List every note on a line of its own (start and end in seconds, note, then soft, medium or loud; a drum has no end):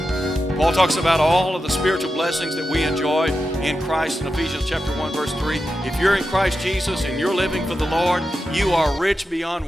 0.00 3.50 D#3 medium
0.00 3.50 A#3 medium
0.00 0.09 C#4 loud
0.00 1.40 C#4 medium
0.00 0.10 F#4 medium
0.00 3.50 F#4 medium
0.00 0.10 A#4 medium
0.00 0.10 D#5 loud
0.00 0.33 F5 loud
0.09 0.29 F#2 loud
0.09 0.19 C#4 medium
0.09 0.19 F#4 medium
0.09 0.19 A#4 medium
0.09 0.19 D#5 medium
0.09 muted clean electric guitar stroke soft
0.09 kick medium
0.09 open hi-hat medium
0.22 0.35 F#3 medium
0.22 0.35 A#3 medium
0.22 1.00 C#4 medium
0.22 0.36 D#4 medium
0.22 0.36 F#4 medium
0.22 1.00 F#4 medium
0.22 1.00 A#4 medium
0.22 1.00 D#5 medium
0.36 muted clean electric guitar stroke soft
0.36 kick medium
0.36 closed hi-hat loud
0.49 0.59 F#1 loud
0.49 0.61 F#3 medium
0.49 0.62 A#3 medium
0.49 0.62 D#4 medium
0.49 0.63 F#4 medium
0.62 0.82 F#2 loud
0.62 0.77 F#3 medium
0.62 0.76 A#3 medium
0.62 0.75 D#4 medium
0.62 0.75 F#4 medium
0.62 0.90 D#5 loud
0.62 kick medium
0.62 closed hi-hat medium
0.76 muted clean electric guitar stroke medium
0.88 1.07 F#3 medium
0.88 1.02 A#3 medium
0.88 1.02 D#4 medium
0.88 1.01 F#4 medium
0.88 1.39 C#5 medium
0.88 snare loud
0.88 closed hi-hat loud
1.02 1.12 F#1 medium
1.02 muted clean electric guitar stroke medium
1.15 1.25 F#1 medium
1.15 muted clean electric guitar stroke soft
1.15 closed hi-hat medium
1.28 1.42 F1 medium
1.28 1.43 F#3 medium
1.28 1.42 A#3 medium
1.28 1.42 D#4 medium
1.28 1.42 F#4 medium
1.28 snare soft
1.42 3.52 C#4 medium
1.68 1.86 F#1 loud
1.68 1.86 F#3 medium
1.68 1.87 A#3 medium
1.68 1.86 C#4 loud
1.68 1.87 D#4 loud
1.68 1.86 F#4 loud
1.68 1.87 F#4 loud
1.68 1.87 A#4 loud
1.68 1.87 D#5 loud
1.68 1.96 D#5 medium
1.68 kick loud
1.68 snare loud
1.68 crash medium
1.96 2.23 C#5 medium
2.23 2.98 F#5 loud
2.74 2.93 F#1 medium
2.74 2.92 F#3 loud
2.74 2.93 A#3 loud
2.74 2.93 C#4 medium
2.74 2.93 D#4 medium
2.74 2.93 F#4 loud
2.74 2.93 A#4 medium
2.74 2.93 D#5 loud
2.74 kick medium
2.74 snare loud
3.27 3.46 F#1 loud
3.27 3.46 F#3 medium
3.27 3.46 A#3 loud
3.27 3.46 C#4 loud
3.27 3.46 D#4 loud
3.27 3.45 F#4 loud
3.27 3.46 F#4 loud
3.27 3.46 A#4 medium
3.27 3.46 D#5 loud
3.27 kick loud
3.27 snare loud
3.27 crash medium
3.53 3.74 F#1 loud
3.53 3.78 F#3 medium
3.53 4.32 A#3 medium
3.53 3.79 C#4 medium
3.53 4.32 F4 medium
3.53 3.79 F4 medium
3.53 4.32 F#4 medium
3.53 3.79 A#4 medium
3.53 4.32 C#5 loud
3.53 kick medium
3.53 closed hi-hat medium
3.80 4.01 F#1 medium
3.80 muted clean electric guitar stroke soft
3.80 closed hi-hat medium
3.93 4.06 F#3 medium
3.93 4.06 C#4 medium
3.93 4.07 F4 medium
3.93 4.07 A#4 medium
4.07 muted clean electric guitar stroke soft
4.07 snare loud
4.07 closed hi-hat medium
4.20 4.31 F#1 medium
4.20 4.32 F#3 medium
4.20 4.33 C#4 medium
4.20 4.34 F4 medium
4.20 4.35 C#5 medium
4.33 4.54 F#2 medium
4.33 4.48 F#3 medium
4.33 4.47 C#4 medium
4.33 4.47 F4 medium
4.33 4.46 A#4 medium
4.33 5.44 C#5 medium
4.33 kick medium
4.33 open hi-hat medium
4.47 muted clean electric guitar stroke soft
4.61 kick medium
4.61 closed hi-hat medium
4.73 4.84 F#1 medium
4.73 muted clean electric guitar stroke soft
4.73 snare soft
4.87 5.07 F#2 medium
4.87 5.06 F#3 medium
4.87 4.93 A3 soft
4.87 5.01 C#4 medium
4.87 5.26 F4 medium
4.87 5.00 F4 medium
4.87 5.26 F#4 medium
4.87 4.99 A#4 medium
4.87 5.26 C#5 medium
4.87 kick medium
4.87 closed hi-hat medium
4.93 5.29 A#3 medium
5.01 muted clean electric guitar stroke soft
5.13 muted clean electric guitar stroke soft
5.13 snare loud
5.13 closed hi-hat loud
5.27 5.37 F#1 medium
5.27 5.40 F#3 medium
5.27 5.40 C#4 medium
5.27 5.41 F4 medium
5.27 5.41 A#4 medium
5.39 5.55 A#1 medium
5.39 5.55 G#3 medium
5.39 6.25 A#3 medium
5.39 5.53 B3 medium
5.39 6.25 D4 medium
5.39 5.53 D4 medium
5.39 6.25 G#4 medium
5.39 5.52 A#4 medium
5.39 6.26 B4 medium
5.39 5.66 B4 medium
5.39 kick loud
5.39 closed hi-hat medium
5.53 5.66 G#1 medium
5.53 muted clean electric guitar stroke soft
5.53 snare soft
5.66 5.87 A#1 medium
5.66 5.91 G#3 medium
5.66 5.91 B3 medium
5.66 5.92 D4 medium
5.66 5.81 G#4 medium
5.66 5.92 A#4 medium
5.66 closed hi-hat medium
5.82 6.08 F4 medium
5.93 6.14 A#1 medium
5.93 muted clean electric guitar stroke soft
5.93 kick medium
5.93 closed hi-hat medium
6.06 6.19 G#3 medium
6.06 6.19 B3 medium
6.06 6.19 D4 medium
6.06 6.34 F#4 medium
6.06 6.20 A#4 medium
6.20 muted clean electric guitar stroke soft
6.20 snare loud
6.20 closed hi-hat medium
6.33 6.43 A#1 medium
6.33 6.45 G#3 medium
6.33 6.46 B3 medium
6.33 6.47 D4 medium
6.33 7.63 D4 medium
6.33 6.48 B4 medium
6.46 6.67 A#2 loud
6.46 6.61 G#3 medium
6.46 6.60 B3 medium
6.46 6.60 D4 medium
6.46 6.59 A#4 medium
6.46 kick medium
6.46 open hi-hat medium
6.60 muted clean electric guitar stroke soft
6.73 muted clean electric guitar stroke soft
6.73 kick medium
6.73 closed hi-hat medium
6.86 6.97 A#1 medium
6.86 6.99 G#3 medium
6.86 6.99 B3 medium
6.86 7.00 D4 medium
6.86 7.00 A#4 medium
7.00 7.20 A#2 medium
7.00 7.39 A#3 medium
7.00 7.06 C#4 medium
7.00 7.39 G#4 medium
7.00 7.39 A#4 medium
7.00 muted clean electric guitar stroke soft
7.00 kick medium
7.00 closed hi-hat medium
7.06 7.42 D4 medium
7.13 muted clean electric guitar stroke soft
7.26 muted clean electric guitar stroke soft
7.26 snare loud
7.26 closed hi-hat medium
7.39 7.50 A#1 medium
7.39 7.51 G#3 medium
7.39 7.52 B3 medium
7.39 7.53 D4 medium
7.39 7.53 A#4 medium
7.52 7.63 B1 medium
7.52 7.67 G#3 medium
7.52 7.72 A#3 medium
7.52 7.66 B3 medium
7.52 7.73 D4 medium
7.52 7.65 D4 medium
7.52 7.73 G#4 medium
7.52 7.65 A#4 medium
7.52 7.73 D5 medium
7.52 closed hi-hat medium
7.66 7.79 D2 medium
7.66 muted clean electric guitar stroke soft
7.66 snare soft
7.79 8.00 D#2 loud
7.79 8.57 F#3 medium
7.79 8.04 F#3 medium
7.79 8.04 C#4 medium
7.79 8.57 D#4 medium
7.79 8.58 F4 medium
7.79 8.05 F4 medium
7.79 8.08 F#4 medium
7.79 8.05 A#4 medium
7.79 8.58 C#5 medium
7.79 kick loud
7.79 closed hi-hat medium
8.06 8.26 D#2 loud
8.06 8.22 G#4 medium
8.06 muted clean electric guitar stroke soft
8.06 closed hi-hat medium
8.20 8.32 F#3 medium
8.20 8.32 C#4 medium
8.20 8.33 F4 medium
8.20 8.33 A#4 medium
8.20 8.34 A#4 medium
8.33 8.42 C#5 medium
8.33 muted clean electric guitar stroke soft
8.33 snare loud
8.33 closed hi-hat medium
8.46 8.56 D#2 medium
8.46 8.58 F#3 medium
8.46 8.59 C#4 medium
8.46 8.59 F4 medium
8.46 8.61 C#5 medium
8.59 8.80 D#3 loud
8.59 8.74 F#3 medium
8.59 8.73 C#4 medium
8.59 8.72 F4 medium
8.59 8.71 A#4 medium
8.59 8.74 B4 medium
8.59 kick medium
8.59 open hi-hat medium
8.73 8.98 A#4 medium
8.73 muted clean electric guitar stroke soft
8.86 muted clean electric guitar stroke soft
8.86 kick medium
8.86 closed hi-hat medium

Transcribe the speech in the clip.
Paul talks about all of the spiritual blessings that we enjoy in Christ in Ephesians chapter 1 verse 3. If you're in Christ Jesus and you're living for the Lord, you are rich beyond